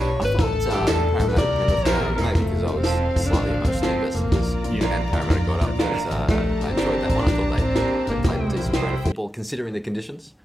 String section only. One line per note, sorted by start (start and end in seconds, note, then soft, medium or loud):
0.00 0.17 B4 medium
0.00 0.18 B5 loud
0.39 1.18 A4 medium
0.39 1.18 A5 loud
1.36 2.16 A#4 medium
1.36 2.16 A#5 loud
2.35 4.28 C4 medium
2.35 4.28 A4 medium
2.35 4.28 F5 medium
4.31 6.24 F4 medium
4.31 6.24 D5 medium
4.31 6.24 A#5 medium
6.29 8.21 D4 medium
6.29 8.21 A5 medium
6.29 8.21 A#5 medium
8.25 9.12 E4 medium
8.25 9.12 C5 medium
8.25 9.12 G5 medium